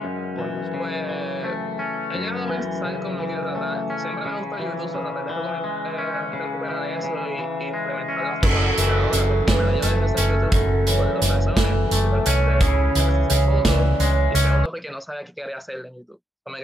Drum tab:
CC |------|------|------|------|
HH |------|------|------|------|
SD |------|------|------|------|
BD |------|------|------|------|

CC |x-----|------|------|
HH |-xxxxx|xxxxxx|xxxxxx|
SD |---o--|---o--|---o--|
BD |o--o--|o--o--|o--o--|